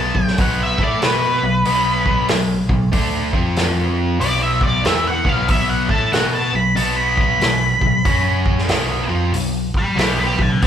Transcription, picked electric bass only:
0.00 0.12 B1 medium
0.14 0.37 B1 medium
0.39 0.76 B1 medium
0.79 1.01 A2 medium
1.02 1.40 B2 medium
1.42 1.64 B1 medium
1.66 2.26 B1 medium
2.30 2.67 B1 medium
2.69 2.92 B1 medium
2.93 3.31 D2 medium
3.33 4.17 F2 medium
4.21 4.81 B1 medium
4.85 5.22 E2 medium
5.25 5.47 B1 medium
5.49 5.87 B1 medium
5.89 6.12 A2 medium
6.13 6.50 B2 loud
6.52 6.75 B1 medium
6.77 7.37 B1 medium
7.40 7.78 B1 medium
7.81 8.04 B1 medium
8.05 8.66 F#2 medium
8.68 9.06 B1 medium
9.09 9.31 F2 medium
9.32 9.70 B1 medium
9.97 10.35 B1 medium
10.38 10.61 B1 medium
10.63 10.66 B1 medium

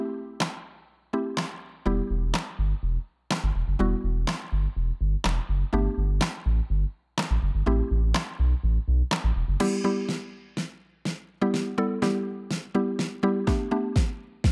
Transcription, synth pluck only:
0.00 1.11 A3 medium
0.00 1.11 C4 medium
0.00 1.11 E4 medium
0.00 1.11 G4 medium
1.13 1.86 A3 medium
1.13 1.86 C4 soft
1.13 1.85 E4 medium
1.13 1.85 G4 medium
1.86 3.75 G3 medium
1.86 3.76 B3 medium
1.86 3.76 E4 medium
1.86 3.76 G4 medium
3.79 5.69 G3 medium
3.79 5.69 B3 medium
3.79 5.69 E4 medium
3.79 5.70 F#4 medium
5.73 7.63 A3 medium
5.73 7.63 B3 medium
5.73 7.63 D4 medium
5.73 7.63 G4 medium
7.66 9.56 A3 medium
7.66 9.56 C4 medium
7.66 9.56 E4 medium
7.66 9.57 G4 medium
9.60 9.80 G3 loud
9.60 9.80 B3 medium
9.60 9.80 E4 medium
9.60 9.81 G4 loud
9.84 10.65 G3 medium
9.84 10.65 B3 medium
9.84 10.65 E4 medium
9.84 10.65 G4 medium
11.41 11.72 G3 medium
11.41 11.72 B3 medium
11.41 11.72 E4 medium
11.41 11.72 G4 medium
11.78 11.98 G3 medium
11.78 11.98 B3 medium
11.78 11.98 E4 medium
11.78 11.98 A4 loud
12.02 12.63 G3 medium
12.02 12.63 B3 medium
12.02 12.63 E4 medium
12.02 12.63 G4 medium
12.74 13.15 G3 medium
12.74 13.15 B3 medium
12.74 13.15 E4 medium
12.74 13.15 G4 medium
13.23 13.43 G3 medium
13.23 13.43 B3 medium
13.23 13.43 E4 medium
13.23 13.43 G4 loud
13.47 13.67 A3 loud
13.47 13.67 B3 medium
13.47 13.68 D4 medium
13.47 13.68 G4 loud
13.71 14.52 A3 medium
13.71 14.52 B3 medium
13.71 14.52 D4 medium
13.71 14.52 G4 medium

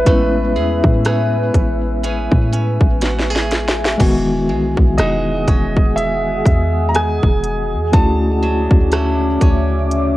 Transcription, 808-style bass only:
0.07 0.57 A1 loud
0.56 0.83 E2 loud
0.84 1.51 A2 loud
1.55 2.29 A1 loud
2.32 2.79 A2 loud
2.81 3.96 A1 loud
4.00 4.51 E1 loud
4.49 4.76 B1 medium
4.78 4.97 B1 loud
4.99 5.46 E1 loud
5.48 6.42 E1 loud
6.46 7.20 E2 loud
7.23 7.75 E1 loud
7.74 7.93 E2 loud
7.94 8.68 D2 loud
8.71 9.38 D2 medium
9.42 10.16 D2 loud

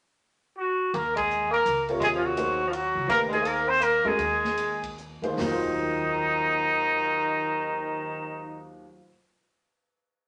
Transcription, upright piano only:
1.88 2.34 C3 medium
1.88 2.34 F4 medium
1.88 2.35 A#4 medium
1.88 2.35 C#5 medium
2.37 2.57 A#3 medium
2.37 2.57 D#4 medium
2.37 2.58 G#4 medium
2.37 2.58 C5 medium
3.09 3.29 A3 medium
3.09 3.30 D4 soft
3.09 3.30 G4 soft
3.09 3.30 B4 medium
3.32 3.63 A#3 medium
3.32 3.64 D#4 medium
3.32 3.63 G#4 medium
3.32 3.64 C5 medium
4.04 4.17 G#3 medium
4.04 4.17 C#4 medium
4.04 4.17 F#4 medium
4.04 4.18 A#4 medium
5.22 5.77 A#3 medium
5.22 5.77 D#4 medium
5.22 5.77 G#4 medium
5.22 5.50 C5 medium
5.27 8.82 D#2 medium
5.33 8.88 D#3 soft
5.39 8.95 F#3 medium
5.45 9.01 F4 medium
5.52 9.07 C5 medium

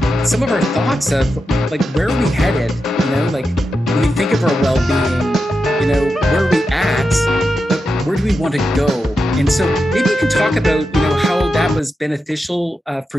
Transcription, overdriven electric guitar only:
0.02 0.23 D4 medium
0.02 0.23 G#4 medium
0.02 0.24 C5 medium
0.31 muted overdriven electric guitar stroke soft
0.47 0.59 D4 medium
0.47 0.59 G#4 medium
0.47 0.59 C5 medium
0.61 0.73 C#4 medium
0.61 0.73 G4 medium
0.61 0.74 B4 loud
0.73 0.89 D4 medium
0.73 0.89 G#4 medium
0.73 0.89 C5 loud
0.91 muted overdriven electric guitar stroke soft
1.06 muted overdriven electric guitar stroke soft
1.20 muted overdriven electric guitar stroke soft
1.49 1.63 D4 medium
1.49 1.63 G#4 medium
1.49 1.64 C5 medium
1.66 muted overdriven electric guitar stroke medium
1.80 muted overdriven electric guitar stroke soft
1.94 muted overdriven electric guitar stroke soft
2.08 2.25 D4 medium
2.08 2.25 G#4 loud
2.08 2.24 C5 medium
2.25 muted overdriven electric guitar stroke medium
2.39 2.55 D4 medium
2.39 2.56 G#4 medium
2.39 2.56 C5 medium
2.69 muted overdriven electric guitar stroke soft
2.85 2.96 D4 medium
2.85 2.96 G#4 medium
2.85 2.96 C5 medium
2.97 3.25 D4 medium
2.97 3.26 G#4 loud
2.97 3.26 C5 loud
3.28 muted overdriven electric guitar stroke soft
3.43 muted overdriven electric guitar stroke medium
3.57 muted overdriven electric guitar stroke medium
3.73 muted overdriven electric guitar stroke medium
3.87 4.07 D4 medium
3.87 4.04 G#4 loud
3.87 4.03 C5 loud
4.04 muted overdriven electric guitar stroke soft
4.17 4.32 D4 medium
4.17 4.32 G#4 loud
4.17 4.31 C5 loud
4.32 muted overdriven electric guitar stroke soft
4.47 4.59 D4 medium
4.47 4.59 G#4 medium
4.47 4.60 C5 medium
4.62 muted overdriven electric guitar stroke soft
4.75 muted overdriven electric guitar stroke soft
4.90 5.04 G4 medium
4.90 5.04 A4 medium
4.90 5.05 D#5 medium
5.05 muted overdriven electric guitar stroke soft
5.20 muted overdriven electric guitar stroke medium
5.34 muted overdriven electric guitar stroke soft
5.50 muted overdriven electric guitar stroke soft
5.64 5.80 G4 medium
5.64 5.79 A4 medium
5.64 5.78 D#5 medium
5.80 muted overdriven electric guitar stroke soft
5.92 muted overdriven electric guitar stroke medium
6.22 6.35 G4 medium
6.22 6.35 A4 medium
6.22 6.36 D#5 medium
6.38 muted overdriven electric guitar stroke soft
6.51 muted overdriven electric guitar stroke soft
6.67 muted overdriven electric guitar stroke soft
6.81 6.97 G4 medium
6.81 6.97 A4 loud
6.81 6.96 D#5 medium
6.97 muted overdriven electric guitar stroke soft
7.11 muted overdriven electric guitar stroke soft
7.27 7.40 C4 medium
7.27 7.40 F#4 medium
7.27 7.41 A#4 medium
7.41 muted overdriven electric guitar stroke soft
7.56 muted overdriven electric guitar stroke soft
7.70 muted overdriven electric guitar stroke soft
7.86 7.99 C4 medium
7.86 7.99 F#4 medium
7.86 8.00 A#4 medium
8.00 muted overdriven electric guitar stroke soft
8.15 muted overdriven electric guitar stroke soft
8.44 muted overdriven electric guitar stroke medium
8.58 8.74 C4 medium
8.58 8.74 F#4 medium
8.58 8.73 A#4 loud
8.74 muted overdriven electric guitar stroke medium
8.88 muted overdriven electric guitar stroke soft
9.05 muted overdriven electric guitar stroke soft
9.17 9.33 C4 loud
9.17 9.32 F#4 loud
9.17 9.31 A#4 loud
9.33 muted overdriven electric guitar stroke medium
9.47 muted overdriven electric guitar stroke soft
9.61 9.75 D#4 medium
9.61 9.76 G4 medium
9.61 9.76 A4 medium
9.77 muted overdriven electric guitar stroke soft
9.92 muted overdriven electric guitar stroke soft
10.05 muted overdriven electric guitar stroke soft
10.22 muted overdriven electric guitar stroke soft
10.35 10.51 D#4 medium
10.35 10.51 G4 medium
10.35 10.50 A4 medium
10.51 muted overdriven electric guitar stroke soft
10.65 muted overdriven electric guitar stroke soft
10.94 11.07 D#4 medium
10.94 11.07 G4 medium
10.94 11.08 A4 medium
11.11 muted overdriven electric guitar stroke medium
11.24 muted overdriven electric guitar stroke soft
11.41 muted overdriven electric guitar stroke soft
11.54 11.70 D#4 medium
11.54 11.69 G4 loud
11.54 11.68 A4 loud
11.69 muted overdriven electric guitar stroke soft

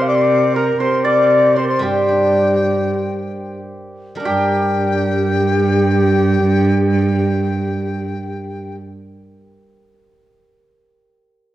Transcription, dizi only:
0.08 0.17 D6 medium
0.15 0.23 C6 medium
0.22 0.57 D6 medium
0.55 0.80 A#5 medium
0.79 1.03 C6 medium
1.03 1.56 D6 medium
1.55 1.68 C6 medium
1.69 1.84 C6 medium
1.83 3.59 G5 medium
4.25 8.75 G5 loud

